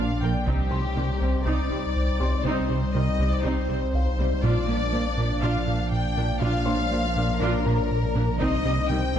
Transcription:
Already playing: A#1 F3 A#3 D4 D5 F5 C6
0.22 A#1 A#2 A#4 G5
0.46 C2 C3 G3 C4 D#4 G4 C5, taiko
0.71 C3 G3 C4 C6
0.97 C3 D#3 G3
1.21 C2 C3 G3 C4
1.45 C2 C3 C4 D#4 D5
1.71 C2 C3 G3 C4
1.96 C2
2.20 C2 C3 G3 C4 C6
2.44 C2 C3 C4 D#4 C5
2.70 C3 G3 C4
2.94 C3 D#3 G3 D#5
3.19 C2 C3 G3 C4
3.33 D5
3.44 C2 C3 C4 D#4 C5
3.69 C2 C3 G3 C4
3.93 C2 C5 F5
4.18 C2 C3 G3 C4
4.43 A#1 A#2 F3 A#3 D4 F4 D5, taiko
4.67 A#2 A#3 D4
4.93 A#2 F3 A#3
5.17 A#2 A#3 D4
5.42 A#2 D4 F4 F5
5.67 A#2 A#3 D4
5.92 A#2 G5
6.17 A#2 A#3 D4
6.41 A#1 A#2 D4 F4 F5
6.65 A#2 A#3 D4 C5 C6
6.91 A#2 F3 A#3
7.16 A#2 A#3 D4
7.41 A#2 D4 F4 A#4
7.66 A#2 A#3 D4 A#5
7.91 A#2
8.15 A#2 A#3 D4
8.40 C2 C3 G3 C4 D#4 C5 D#5, taiko
8.65 C3 G3 C4
8.89 C3 D#3 G3 G5
9.14 C2 C3 G3 C4, taiko

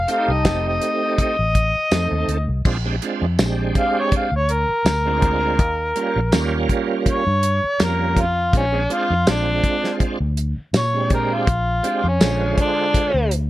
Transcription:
0.08 A3 C4 D#4 G4 A4 F5, closed hi-hat
0.28 C2 D#5
0.45 A3 C4 D#4 G4, kick, snare, closed hi-hat, tambourine
0.68 D#5
0.82 closed hi-hat
1.18 D#5, muted fingered electric bass stroke, kick, closed hi-hat
1.39 A1
1.55 kick, closed hi-hat
1.75 muted fingered electric bass stroke
1.91 F2 A3 C4 D#4 A4, snare, closed hi-hat, tambourine
2.12 D#2
2.28 D2, closed hi-hat
2.48 C2
2.65 A#1 G#3 C4 D4 F4, kick, crash
2.85 G#3 C4 D4 G4
3.02 G#3 C4 D4 F4, closed hi-hat
3.22 F2
3.39 A#1 G#3 C4 D4 G4, snare, closed hi-hat, tambourine
3.75 F5, kick, closed hi-hat
3.99 C#5
4.12 muted fingered electric bass stroke, kick, closed hi-hat
4.16 F5
4.32 D2
4.36 C#5
4.49 A#4, closed hi-hat
4.69 muted fingered electric bass stroke
4.85 D2, snare, closed hi-hat, tambourine
5.05 G#3 C4 D4 F4
5.22 kick, closed hi-hat
5.59 D#2, kick, closed hi-hat
5.96 G3 A#3 C#4 F4, closed hi-hat
6.16 A#1
6.32 D#2 G3 A#3 C#4 F4, snare, closed hi-hat, tambourine
6.69 kick, closed hi-hat
7.06 C#5, muted fingered electric bass stroke, kick, closed hi-hat
7.27 G2
7.43 closed hi-hat
7.64 muted fingered electric bass stroke
7.79 F2 G3 A#3 C#4 F4, snare, closed hi-hat, tambourine
7.83 A#4
8.16 kick, closed hi-hat
8.21 F4
8.53 A#1 G#3 C4 C#4 D4 F4, kick, closed hi-hat
8.72 G#3 C4 D4 G#4
8.89 G#3 C4 D4 F4, closed hi-hat
9.10 F2
9.26 A#1 G#3 C4 D4 F4, snare, closed hi-hat, tambourine
9.64 kick, closed hi-hat
9.84 snare
10.00 muted fingered electric bass stroke, kick, closed hi-hat
10.20 D2
10.37 closed hi-hat
10.57 muted fingered electric bass stroke
10.73 A#2, snare, closed hi-hat, tambourine
10.78 C#5
10.93 G#3 C4 D4 G4
11.10 kick, closed hi-hat
11.14 A#4
11.34 F4
11.47 A#1, kick, closed hi-hat
11.83 G#3 C4 D4 G4, closed hi-hat
12.04 F2
12.08 C#4
12.20 A#1 D3 G#3 F4 C5, snare, closed hi-hat, tambourine
12.58 D4, kick, closed hi-hat
12.94 muted fingered electric bass stroke, kick, closed hi-hat
13.14 D2
13.31 closed hi-hat

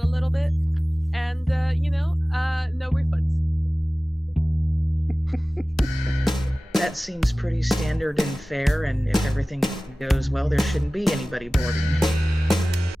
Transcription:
0.03 D#2
1.47 D#2
2.91 D#2
4.36 D#2
5.79 C2, kick, crash
6.27 snare, closed hi-hat
6.75 snare, closed hi-hat
7.23 A#1, kick, closed hi-hat
7.71 snare, closed hi-hat
8.18 snare, closed hi-hat
8.67 G#1, kick, closed hi-hat
9.14 snare, closed hi-hat
9.63 snare, closed hi-hat
10.10 C#2, kick, closed hi-hat
10.58 snare, closed hi-hat
11.07 snare, closed hi-hat
11.54 D#2, kick, crash
12.02 snare, ride
12.50 F2, snare, ride
12.73 ride

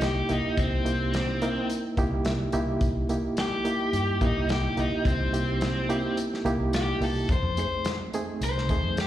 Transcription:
Already playing: C2 A#3 D#4 E4 G4
0.01 G4, snare, closed hi-hat
0.29 C2 A#3 D#4 E4 G4, closed hi-hat
0.45 muted fingered electric bass stroke
0.57 C2 C4, kick, closed hi-hat
0.72 C2
0.85 A#3 D#4 E4 G4, closed hi-hat
1.14 snare, closed hi-hat
1.42 A#3 D#4 E4 A#4, closed hi-hat
1.70 closed hi-hat
1.97 C2 A#3 D#4 E4 G4 G5, kick, closed hi-hat
2.12 C2
2.25 E5, snare, closed hi-hat
2.52 C2 A#3 D#4 E4 G4 E5, closed hi-hat
2.81 C2, kick, closed hi-hat
2.95 C2
3.09 A#3 D#4 E4 G4, closed hi-hat
3.37 G4, snare, closed hi-hat
3.65 A#3 D#4 E4 G4, closed hi-hat
3.93 G2, closed hi-hat
4.21 A#1 A#3 D#4 E4 G4, kick, closed hi-hat
4.35 C2
4.49 G4, snare, closed hi-hat
4.77 C2 A#3 D#4 E4 G4, closed hi-hat
4.92 muted fingered electric bass stroke
5.05 C2 C4, kick, closed hi-hat
5.20 C2
5.33 A#3 D#4 E4 G4, closed hi-hat
5.61 snare, closed hi-hat
5.89 A#3 D#4 E4 G4, closed hi-hat
6.17 closed hi-hat
6.34 snare
6.45 C2 A#3 D#4 E4 G4, closed hi-hat
6.59 C2
6.73 G4, snare, closed hi-hat
7.00 C2 A#3 D#4 E4 G4 A4, open hi-hat
7.29 F2 C5, kick, closed hi-hat
7.43 F2
7.57 A3 C4 D#4 G#4 C5, closed hi-hat
7.85 snare, closed hi-hat
8.13 A3 C4 D#4 G#4, closed hi-hat
8.41 C2 C5, closed hi-hat
8.58 snare
8.69 D#2 A3 C4 D#4 G#4, kick, closed hi-hat
8.83 F2
8.97 G4, snare, closed hi-hat

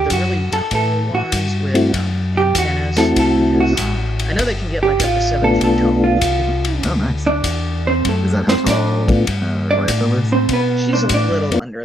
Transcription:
Already playing: G4
0.10 F#2 F#4, kick, hi-hat pedal, ride
0.52 F#2 A4, ride
0.71 A2, kick, ride
0.75 A4
1.13 A2 F#4
1.32 G2, kick, hi-hat pedal, ride
1.74 A3 C4 E4 F#4, ride
1.93 F#2, kick, ride
2.37 G4
2.55 E2 F#4, kick, hi-hat pedal, ride
2.96 A3 C4 E4 F#4 A4, snare, ride
3.16 C2 A4, kick, ride
3.60 F#4
3.77 A1, kick, hi-hat pedal, ride
4.19 ride
4.39 G1, kick, ride
4.83 G4
5.00 A1, kick, hi-hat pedal, ride
5.04 F4
5.42 A3 B3 D4 F4 A4
5.60 B1 A4, kick, ride
6.04 F4
6.21 C2, kick, hi-hat pedal, ride
6.65 ride
6.83 D2, kick, ride
7.26 D4 D5
7.43 E2, kick, hi-hat pedal, ride
7.87 C4 C5
8.04 F#2, kick, ride
8.09 A3 A4
8.47 F#2 C4 C5, snare
8.66 A2 D5, kick, snare, hi-hat pedal, ride
8.71 D4
9.08 A3 B3 D4 F4, kick, ride
9.27 G2, kick, ride
9.71 D4 D5
9.88 A2, kick, hi-hat pedal, ride
10.32 C4 C5
10.49 B2, kick, ride
10.53 B3 B4
10.93 D4 C5
11.09 A2, kick, hi-hat pedal, ride
11.14 D4 D5
11.30 G2
11.50 F2 A#3 B3 D4 F4, ride

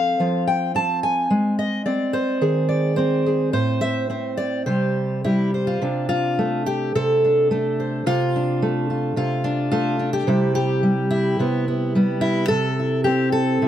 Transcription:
Already playing: F3 C4 A4 F5
0.20 F3 F4
0.47 G5
0.75 C4 A5
1.03 G#5
1.30 G#3
1.59 D#5
1.86 C4 D5
2.13 C5
2.41 D#3 G#4
2.69 D5
2.96 C4 C5
3.26 G#4
3.53 A2 C5
3.81 E5
4.10 C4 C5
4.37 D5
4.66 C3 G3 G4 C5
5.24 G3 E4 G4
5.54 C5
5.67 F4
5.82 C3 D4
6.09 F4
6.39 A3
6.66 G4
6.95 C3 A4
7.25 D4
7.51 A3 D4
7.80 C5
8.06 C3 F4
8.36 D4
8.62 A3
8.90 F4
9.16 C3 F4
9.44 D4
9.71 A3 F4
9.99 D4
10.13 G4
10.27 C3 G3 E4
10.55 G4
10.83 G3
11.11 E4
11.39 C3 B3
11.68 B3
11.95 G3 B3
12.21 E4
12.48 C3 A4
12.79 E4
13.04 C4 G4
13.32 A4
13.62 C3 E4

